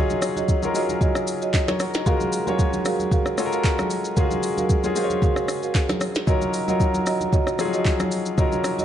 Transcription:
Already playing: F#3 C#4 D#4 F4 G#4
0.10 high conga, shaker
0.22 cross-stick, open hi-hat, shaker
0.36 F#4 C#5 D#5, high conga, shaker
0.49 kick, shaker
0.62 F#3 C#4 D#4 F4 A#4, high conga, shaker
0.74 F#3 C#4 D#4 F4 F#4 G#4 C#5 D#5, open hi-hat, shaker
0.83 A#4
0.89 high conga, shaker
1.01 F#4 C#5 D#5, kick, low conga, shaker
1.15 cross-stick, shaker
1.28 open hi-hat, shaker
1.42 F#4 C#5 D#5, shaker
1.54 D#5, kick, snare, clap, shaker
1.68 A#4 C#5, cross-stick, snare, high conga, shaker
1.80 F#4 A#4, cross-stick, open hi-hat, shaker
1.94 D#4 F#4, snare, shaker
2.06 G#3 C#4 F4 F#4 G#4 A#4 F5, kick, low conga, shaker
2.20 high conga, shaker
2.33 open hi-hat, shaker
2.47 G#3 C#4 F4 F#4 G#4 A#4 C#5 F5, high conga, shaker
2.59 kick, shaker
2.73 high conga, shaker
2.85 F#4 G#4 A#4 F5, cross-stick, open hi-hat, shaker
3.00 high conga, shaker
3.11 F#4 G#4 A#4 F5, kick, low conga, shaker
3.26 cross-stick, shaker
3.37 G#3 C#4 F4 F#4 A4, cross-stick, open hi-hat, shaker
3.46 A#4
3.52 F#4 G#4 A#4 F5, shaker
3.64 kick, clap, shaker
3.79 cross-stick, high conga, shaker
3.90 open hi-hat, shaker
4.05 shaker
4.17 G#3 C#4 F4 F#4 G#4 A#4 F5, kick, low conga, shaker
4.31 high conga, shaker
4.43 open hi-hat, shaker
4.57 F#4 G#4 A#4 F5, high conga, shaker
4.70 kick, shaker
4.84 G#3 C#4 F4 F#4 G#4, high conga, shaker
4.95 G#3 C#4 F4 F#4 G#4 A#4 C5 F5, open hi-hat, shaker
5.04 C#5
5.10 high conga, shaker
5.22 F#4 G#4 A#4 F5, kick, low conga, shaker
5.36 cross-stick, shaker
5.48 cross-stick, open hi-hat, shaker
5.63 F#4 G#4 A#4 F5, shaker
5.75 kick, snare, clap, shaker
5.89 cross-stick, snare, high conga, shaker
6.01 cross-stick, open hi-hat, shaker
6.15 snare, shaker
6.27 F#3 C#4 D#4 F4 F#4 A#4 C#5 D#5, kick, low conga, shaker
6.42 high conga, shaker
6.54 open hi-hat, shaker
6.68 F#3 C#4 D#4 F4 F#4 A#4 C#5 D#5, high conga, shaker
6.80 kick, shaker
6.94 high conga, shaker
7.06 F#4 C#5 D#5, cross-stick, open hi-hat, shaker
7.21 high conga, shaker
7.32 F#4 C#5 D#5, kick, low conga, shaker
7.47 cross-stick, shaker
7.59 F3 C#4 D#4 F4 G#4, cross-stick, open hi-hat, shaker
7.65 F#3
7.73 F#4 C#5 D#5, shaker
7.85 kick, clap, shaker
8.00 cross-stick, high conga, shaker
8.12 open hi-hat, shaker
8.26 shaker
8.37 F#3 C#4 D#4 F4 F#4 A#4 C#5 D#5, kick, low conga, shaker
8.52 high conga, shaker
8.64 cross-stick, open hi-hat, shaker
8.78 F#4 C#5 D#5, high conga, shaker

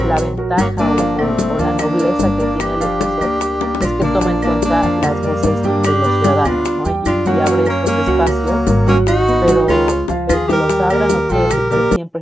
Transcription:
Already playing: A#1 F#3 C4 F#4
0.00 A#4
0.17 high bongo, high conga, maracas
0.37 F#3 F#4 A#4, high bongo, high conga
0.57 G1 F#3 A#3, high bongo, low bongo, high conga, claves, maracas
0.77 A#3 D4 A#4 D5, high bongo, high conga, maracas
0.98 F3 F4 F5, high bongo, high conga, maracas
1.19 A#2 A3 C4 A4 D5, high conga, claves
1.39 high bongo, high conga, maracas
1.58 D2 F3 A#3 D4 F4 F5, high bongo, high conga, maracas
1.79 A#3 D4, high bongo, high conga, claves, maracas
1.99 A#3 A#4 D5, high bongo, high conga, maracas
2.19 G1, high bongo, low bongo, high conga, maracas
2.40 A#3 A#4 D5, high bongo, maracas
2.59 D4 G4, high bongo, high conga, claves, maracas
2.80 F3 F4 F5, high conga, maracas
3.01 high bongo, high conga, maracas
3.21 D2 A#3 A#4 D5, high bongo, claves, maracas
3.41 high bongo, high conga, maracas
3.61 A#3 A#4 D5, high bongo, high conga
3.75 high bongo
3.81 A#1 D4 F4, high conga, claves, maracas
4.02 A#3 D4 A#4 D5, low bongo, low conga, maracas
4.21 F3 F4 F5, high bongo, high conga, maracas
4.42 A#3 D4 A#4 D5, high conga, claves, maracas
4.62 A#3 D4, high bongo, high conga, maracas
4.83 F2 F3 F4 F5, high bongo, high conga, maracas
5.03 G3 A#3, high bongo, high conga, low conga, claves, maracas
5.23 A#3 A#4 D5, high bongo, high conga, low conga, maracas
5.43 G2 A#3 A#4 D5, high bongo, low bongo, high conga, maracas
5.63 G3 A#3 D4 G4 G5, high bongo, high conga, maracas
5.84 D4 G4, high bongo, high conga, claves, maracas
6.04 B3 B4 D5, high conga, maracas
6.24 G3 G4 G5, high bongo, high conga, maracas
6.45 D2 B3 D4 F4 B4 D5, high bongo, high conga, claves, maracas
6.65 high bongo, high conga, maracas
6.85 E2 G3 G4 G5, high bongo, high conga, maracas
7.05 F#2 D4 F4, high bongo, low bongo, high conga, claves, maracas
7.25 F#3 A#3 C#4 F#4 F#5, high bongo, high conga, maracas
7.46 F#3 F#4 F#5, high bongo, high conga, maracas
7.66 A#3 C#4 A#4 C#5, high conga, claves, maracas
7.86 A#3 C#4, high bongo, high conga, maracas
8.07 C#2 F#3 F#4 F#5, high bongo, high conga, maracas
8.27 F#3 A#3, high bongo, high conga, low conga, claves, maracas
8.47 A#3 A#4 C#5, high bongo, high conga, maracas
8.67 G#1 A#3 A#4 C#5, high bongo, low bongo, high conga, maracas
8.87 F#3 A#3 C#4 F#4 F#5, high bongo, high conga, maracas
9.07 D#4 F#4, high bongo, claves, maracas
9.28 B3 B4 D#5, high conga, maracas
9.48 F#3 F#4 F#5, high bongo, high conga, maracas
9.68 C#2 G#3 C#4 F4 G#4 B4, high bongo, high conga, claves, maracas
9.88 high bongo, high conga, maracas
10.08 C#2 F3 F4 F5, high bongo, high conga, maracas
10.29 D#2 F4 G#4, low bongo, high conga, claves, maracas
10.48 G3 G4 G5, low bongo, high conga, maracas
10.52 A#4
10.69 G3 G4 G5, high bongo, high conga, maracas
10.90 A#3 G4 A#4 D5, high conga, claves, maracas
11.10 high bongo, high conga, maracas
11.30 A#1 G3 F4 G4 A4 G5, high bongo, high conga, maracas
11.50 G4 A#4, high bongo, high conga, low conga, claves, maracas
11.70 A#3 G4 A#4 D5, high bongo, high conga, low conga, maracas
11.91 A1 A#3 A#4 D5, high bongo, low bongo, high conga, maracas

